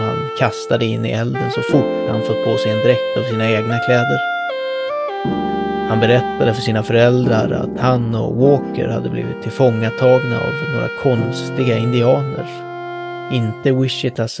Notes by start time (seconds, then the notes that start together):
Already playing: F3 A3 C4 A4 E5
1.34 G4
1.53 A#4
1.69 F3 A3 C4
1.74 D4 A4 C5
2.13 C5
3.31 A4
3.71 F5
4.50 C5
4.90 D5
5.09 G4
5.24 D2 F3 G3 A#3
5.29 D4 G4
7.23 D2 F3 G3 A#3 C#4 G4
7.32 D4
8.40 E3 G3 A#3
8.44 C4 G4
9.23 A#4
11.16 C3 F3
11.21 C4 F4
11.59 A4
12.38 F4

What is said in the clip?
han kastade in i elden så fort han fått på sig en dräkt av sina egna kläder. Han berättade för sina föräldrar att han och Walker hade blivit tillfångatagna av några konstiga indianer, inte Wishitas